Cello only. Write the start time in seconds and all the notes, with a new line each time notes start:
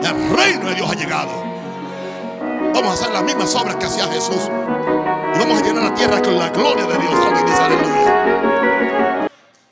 0.05 D#4
0.61 A#3
0.82 G#3
1.03 F3
1.24 F3
1.62 F#3
2.40 B3
2.59 D#4
2.78 F#4
2.98 E4
3.16 D#4
3.26 C#4
3.35 D#4
3.54 A#3
4.30 G#3
4.50 A#3
4.67 B3
4.86 D#4
5.05 F#4
5.24 E4
5.43 D#4
5.55 C#4
5.62 D#4
5.82 B3
6.93 C#4
7.13 F4
7.31 G#4
7.50 F#4
7.69 F4
7.78 D#4
7.87 G#4
8.06 F#4
8.26 A#4
8.44 C#5
8.63 B4
8.82 A#4
8.91 G#4
9.00 F#4
9.19 G#4